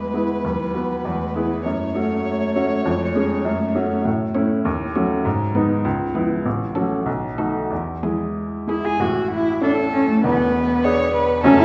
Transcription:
0.00 0.47 E2 soft
0.00 0.14 G#3 soft
0.00 0.40 G#3 soft
0.00 0.14 B3 soft
0.00 0.10 E4 soft
0.00 1.60 B4 soft
0.14 0.41 G#3 soft
0.14 0.41 B3 soft
0.14 0.42 E4 soft
0.44 0.74 D#2 soft
0.44 1.01 F#3 soft
0.74 1.02 B3 soft
0.74 1.02 F#4 soft
1.05 1.34 E2 medium
1.05 1.61 G#3 soft
1.35 1.62 B3 soft
1.35 1.62 E4 soft
1.35 1.62 G#4 soft
1.65 1.94 F#2 soft
1.65 2.82 A3 soft
1.65 4.02 C#5 medium
1.95 2.51 A3 soft
1.95 2.52 C#4 soft
1.95 2.52 F#4 soft
2.55 2.83 A3 soft
2.55 2.83 C#4 soft
2.55 2.83 F#4 soft
2.85 3.15 F2 medium
2.85 3.42 G#3 soft
3.15 3.43 G#3 soft
3.15 3.43 C#4 soft
3.15 3.43 G#4 soft
3.45 3.74 F#2 medium
3.45 4.02 A3 medium
3.75 4.02 A3 soft
3.75 4.02 C#4 soft
3.75 4.03 F#4 soft
4.05 4.34 A2 medium
4.35 4.62 A3 soft
4.35 4.58 A3 medium
4.35 4.62 C#4 soft
4.35 4.62 E4 soft
4.35 4.57 C#5 medium
4.65 4.94 D#2 medium
4.95 5.18 F#3 medium
4.95 5.22 A3 soft
4.95 5.22 C#4 soft
4.95 5.23 F#4 soft
4.95 5.17 C#5 medium
5.25 5.54 G#2 medium
5.55 5.78 D#3 medium
5.55 5.82 G#3 soft
5.55 5.82 B3 soft
5.55 5.82 D#4 soft
5.55 5.77 B4 medium
5.85 6.14 C#2 medium
6.14 6.38 E3 medium
6.14 6.42 G#3 soft
6.14 6.42 B3 soft
6.14 6.43 E4 soft
6.14 6.38 B4 medium
6.46 6.75 A1 medium
6.75 6.99 F#3 medium
6.75 7.03 A3 soft
6.75 7.03 C#4 soft
6.75 7.04 F#4 soft
6.75 6.98 A4 medium
7.06 7.37 B1 medium
7.37 7.62 D#3 soft
7.37 7.67 A3 soft
7.37 7.67 D#4 soft
7.37 7.67 F#4 soft
7.37 7.62 A4 medium
7.70 8.02 E2 soft
8.03 8.28 E3 soft
8.03 8.64 G#3 soft
8.03 8.64 E4 soft
8.03 8.28 G#4 soft
8.03 8.65 G#4 soft
8.67 8.97 G#3 soft
8.67 8.86 E4 medium
8.67 8.97 E4 soft
8.67 8.97 G#4 soft
8.67 8.93 G#4 soft
8.85 9.02 G#4 medium
9.00 10.20 A1 soft
9.00 10.20 A2 soft
9.00 9.31 F#4 medium
9.32 9.62 E4 medium
9.61 10.19 C#4 soft
9.61 9.71 D4 medium
9.61 10.19 E4 soft
9.61 10.20 A4 soft
9.61 10.20 A4 medium
9.93 10.08 C#4 medium
10.09 10.23 A3 medium
10.24 11.40 E1 medium
10.24 11.40 E2 medium
10.24 10.83 B3 medium
10.24 10.86 B4 medium
10.84 11.40 B3 medium
10.84 11.40 D4 medium
10.84 11.40 G#4 medium
10.84 11.13 C#5 medium
11.14 11.43 B4 medium
11.44 11.65 F#1 medium
11.44 11.65 F#2 medium
11.44 11.65 A3 medium
11.44 11.58 C#4 medium
11.44 11.65 C#4 medium
11.44 11.65 F#4 medium
11.44 11.65 A4 medium
11.60 11.65 E4 medium

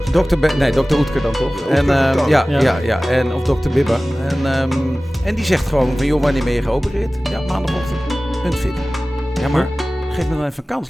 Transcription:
0.00 1.53 F#1 medium
0.00 6.85 B4 medium
0.07 kick loud
0.07 closed hi-hat medium
0.07 darbuka tek soft
0.47 1.30 C#3 medium
0.47 1.28 D3 medium
0.47 1.29 B3 medium
0.47 0.89 D5 loud
0.47 closed hi-hat medium
0.47 darbuka tek loud
0.52 1.31 A4 medium
0.73 closed hi-hat soft
0.73 darbuka tek medium
0.91 1.34 C#5 loud
0.91 snare loud
0.91 closed hi-hat medium
0.91 darbuka tek soft
1.16 snare soft
1.34 1.74 B4 loud
1.34 closed hi-hat medium
1.34 darbuka tek medium
1.57 closed hi-hat soft
1.57 darbuka tek soft
1.76 5.59 E2 medium
1.76 3.03 A4 loud
1.76 kick loud
1.76 closed hi-hat medium
1.76 darbuka tek soft
2.01 snare medium
2.18 closed hi-hat medium
2.18 darbuka tek loud
2.42 darbuka tek medium
2.61 snare loud
2.61 closed hi-hat medium
2.61 darbuka tek soft
3.02 4.26 F#4 medium
3.02 closed hi-hat medium
3.02 darbuka tek loud
3.26 darbuka tek medium
3.45 kick loud
3.45 closed hi-hat medium
3.45 darbuka tek soft
3.70 snare soft
3.86 4.67 D3 medium
3.86 4.68 B3 medium
3.86 4.68 C#4 medium
3.86 open hi-hat medium
3.86 darbuka tek loud
3.91 4.69 C#5 medium
4.11 darbuka tek medium
4.30 snare loud
4.30 closed hi-hat medium
4.30 darbuka tek soft
4.54 closed hi-hat soft
4.71 4.91 D3 medium
4.71 4.92 B3 medium
4.71 4.93 C#4 medium
4.71 closed hi-hat medium
4.71 darbuka tek loud
4.76 4.94 C#5 loud
4.95 darbuka tek soft
5.14 kick loud
5.14 closed hi-hat medium
5.14 darbuka tek soft
5.39 snare soft
5.57 6.80 F#1 loud
5.57 closed hi-hat medium
5.57 darbuka tek medium
5.77 7.19 D3 medium
5.77 7.21 B3 medium
5.77 darbuka tek medium
5.81 7.23 C#4 medium
5.81 snare soft
5.87 7.24 F#4 loud
5.99 closed hi-hat medium
5.99 darbuka tek soft
6.23 snare loud
6.41 closed hi-hat medium
6.41 darbuka tek medium
6.65 darbuka tek medium
6.83 9.39 B1 loud
6.83 10.44 A4 medium
6.83 kick loud
6.83 closed hi-hat medium
6.83 darbuka tek soft
7.24 8.06 C#3 medium
7.24 8.05 D3 medium
7.24 8.05 B3 medium
7.24 7.68 D5 loud
7.24 closed hi-hat medium
7.24 darbuka tek medium
7.29 8.07 A4 medium
7.48 closed hi-hat soft
7.48 darbuka tek medium
7.68 8.07 C#5 loud
7.68 snare loud
7.68 closed hi-hat medium
7.68 darbuka tek soft
7.92 snare soft
8.07 10.44 B3 medium
8.07 10.44 D4 medium
8.07 8.54 B4 medium
8.07 closed hi-hat medium
8.07 darbuka tek medium
8.12 10.44 C#4 medium
8.12 10.44 C#5 medium
8.34 closed hi-hat soft
8.34 darbuka tek medium
8.52 9.80 A4 loud
8.52 kick loud
8.52 closed hi-hat medium
8.52 darbuka tek soft
8.77 snare medium
8.94 closed hi-hat medium
8.94 darbuka tek loud
9.19 darbuka tek medium
9.36 10.18 C#2 medium
9.36 snare loud
9.36 closed hi-hat medium
9.36 darbuka tek soft
9.79 10.44 F#4 medium
9.79 closed hi-hat medium
9.79 darbuka tek medium
10.02 darbuka tek medium
10.21 kick loud
10.21 closed hi-hat medium
10.21 darbuka tek soft

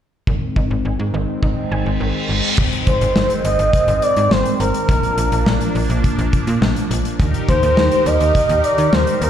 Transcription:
0.27 0.39 G#1 loud
0.27 2.56 D#3 medium
0.27 0.50 D#3 medium
0.27 2.56 G#3 medium
0.27 2.56 C4 medium
0.27 kick loud
0.56 0.68 G#1 medium
0.56 0.79 D#4 medium
0.56 kick medium
0.71 0.82 G#1 medium
0.85 0.96 G#1 medium
0.85 1.08 G#5 medium
0.99 1.11 G#2 medium
1.14 1.25 G#1 loud
1.14 1.37 D#3 medium
1.43 1.54 G#1 medium
1.43 1.65 D#4 medium
1.43 kick medium
1.43 reverse cymbal medium
1.72 1.83 G#1 loud
1.72 1.94 G#5 medium
1.86 1.97 G#1 medium
2.00 2.12 G#1 medium
2.00 2.23 D#3 medium
2.29 2.41 G#1 loud
2.58 2.69 G#1 loud
2.58 4.87 D#3 medium
2.58 4.86 G#3 medium
2.58 4.87 C4 medium
2.58 kick loud
2.58 crash medium
2.58 impact medium
2.73 closed hi-hat soft
2.87 2.98 G#1 loud
2.87 3.41 C5 loud
2.87 kick medium
2.87 closed hi-hat medium
3.01 3.13 G#1 loud
3.01 closed hi-hat medium
3.16 3.27 G#1 loud
3.16 snare loud
3.30 closed hi-hat soft
3.45 3.56 G#1 loud
3.45 4.04 D#5 loud
3.45 closed hi-hat medium
3.59 3.70 G#1 medium
3.59 closed hi-hat medium
3.73 kick medium
3.73 closed hi-hat medium
3.88 3.99 G#1 loud
3.88 closed hi-hat soft
4.02 4.33 D5 loud
4.02 closed hi-hat medium
4.16 4.28 G#2 medium
4.16 closed hi-hat soft
4.31 4.42 G#1 loud
4.31 4.60 C5 loud
4.31 snare loud
4.46 closed hi-hat medium
4.60 4.71 G#1 loud
4.60 6.29 A#4 loud
4.60 closed hi-hat medium
4.74 closed hi-hat medium
4.89 5.00 A#1 loud
4.89 7.17 F3 medium
4.89 7.17 A#3 medium
4.89 7.17 D4 medium
4.89 kick loud
4.89 closed hi-hat medium
5.03 closed hi-hat soft
5.18 5.29 A#1 medium
5.18 closed hi-hat medium
5.32 5.43 A#1 medium
5.32 closed hi-hat medium
5.46 5.58 A#1 loud
5.46 snare loud
5.61 closed hi-hat soft
5.75 5.87 A#1 loud
5.75 open hi-hat soft
5.90 6.01 A#1 loud
5.90 closed hi-hat medium
6.04 kick medium
6.04 closed hi-hat medium
6.18 6.30 A#1 loud
6.18 closed hi-hat soft
6.33 kick medium
6.33 closed hi-hat medium
6.47 6.59 A#2 loud
6.47 closed hi-hat medium
6.62 6.73 A#1 loud
6.62 snare loud
6.76 closed hi-hat soft
6.91 7.02 A#1 loud
6.91 closed hi-hat medium
7.05 closed hi-hat medium
7.20 7.31 D#2 loud
7.20 9.29 D#3 medium
7.20 9.29 D#4 medium
7.20 9.29 G4 medium
7.20 9.29 A#4 medium
7.20 kick loud
7.20 closed hi-hat medium
7.34 closed hi-hat soft
7.48 7.60 D#2 loud
7.48 8.08 C5 loud
7.48 kick medium
7.48 closed hi-hat medium
7.63 7.74 D#2 loud
7.63 closed hi-hat medium
7.77 7.89 D#2 loud
7.77 snare loud
7.91 closed hi-hat soft
8.06 8.18 D#2 loud
8.06 8.65 D#5 loud
8.06 closed hi-hat medium
8.20 8.32 D#2 medium
8.20 closed hi-hat medium
8.35 kick medium
8.35 closed hi-hat medium
8.49 8.61 D#2 loud
8.49 closed hi-hat soft
8.64 8.94 D5 loud
8.64 closed hi-hat medium
8.78 8.90 D#3 medium
8.78 closed hi-hat medium
8.93 9.04 D#2 loud
8.93 9.23 C5 loud
8.93 snare loud
9.07 closed hi-hat medium
9.21 9.29 D#2 loud
9.21 9.29 A#4 loud
9.21 closed hi-hat medium

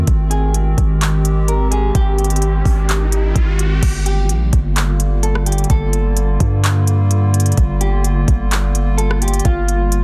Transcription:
0.00 3.78 D#3 medium
0.00 3.78 C4 medium
0.07 0.75 G#1 loud
0.07 3.79 G#3 medium
0.07 3.79 G4 medium
0.07 kick loud
0.07 closed hi-hat medium
0.07 riser medium
0.31 0.53 G#4 medium
0.31 closed hi-hat medium
0.54 closed hi-hat medium
0.78 1.91 G#1 loud
0.78 kick medium
0.78 closed hi-hat medium
1.01 clap loud
1.01 closed hi-hat medium
1.25 closed hi-hat medium
1.48 1.71 A#4 medium
1.48 closed hi-hat medium
1.71 1.94 G#4 medium
1.71 closed hi-hat medium
1.95 2.62 G#1 loud
1.95 3.79 G4 loud
1.95 kick loud
1.95 closed hi-hat medium
2.18 closed hi-hat soft
2.24 closed hi-hat soft
2.30 closed hi-hat medium
2.36 closed hi-hat medium
2.42 closed hi-hat medium
2.65 3.33 G#1 loud
2.65 kick medium
2.65 open hi-hat soft
2.89 clap loud
2.89 closed hi-hat medium
3.12 closed hi-hat medium
3.35 3.81 G#1 loud
3.35 kick medium
3.35 closed hi-hat medium
3.59 closed hi-hat medium
3.82 4.31 G1 loud
3.82 10.04 D3 medium
3.82 10.04 G3 medium
3.82 10.04 A#3 medium
3.82 10.04 F4 medium
3.82 kick loud
3.82 closed hi-hat medium
3.82 crash loud
4.06 4.28 G4 medium
4.06 closed hi-hat medium
4.29 4.52 A#1 loud
4.29 closed hi-hat medium
4.53 5.66 G1 loud
4.53 kick loud
4.53 closed hi-hat medium
4.76 clap loud
4.76 closed hi-hat medium
5.00 closed hi-hat medium
5.23 5.45 A4 medium
5.23 closed hi-hat medium
5.35 cross-stick medium
5.46 5.69 G4 medium
5.46 closed hi-hat medium
5.52 closed hi-hat medium
5.58 closed hi-hat medium
5.64 closed hi-hat soft
5.70 6.38 G1 loud
5.70 7.54 A4 medium
5.70 kick loud
5.70 closed hi-hat medium
5.93 closed hi-hat medium
6.17 closed hi-hat medium
6.40 7.53 G2 loud
6.40 kick medium
6.40 closed hi-hat medium
6.64 clap loud
6.64 closed hi-hat medium
6.87 closed hi-hat medium
7.11 closed hi-hat medium
7.34 closed hi-hat medium
7.40 closed hi-hat medium
7.46 closed hi-hat medium
7.52 closed hi-hat soft
7.57 8.25 G1 loud
7.57 kick loud
7.57 closed hi-hat medium
7.81 8.03 G4 medium
7.81 closed hi-hat medium
8.04 closed hi-hat medium
8.28 9.41 G1 loud
8.28 kick medium
8.28 closed hi-hat medium
8.51 clap loud
8.51 closed hi-hat medium
8.75 closed hi-hat medium
8.98 9.20 A4 medium
8.98 closed hi-hat medium
9.11 cross-stick medium
9.22 9.44 G4 medium
9.22 closed hi-hat medium
9.28 closed hi-hat medium
9.34 closed hi-hat medium
9.39 closed hi-hat soft
9.45 10.04 G1 loud
9.45 10.04 F4 loud
9.45 kick loud
9.45 closed hi-hat medium
9.68 closed hi-hat medium
9.92 closed hi-hat medium

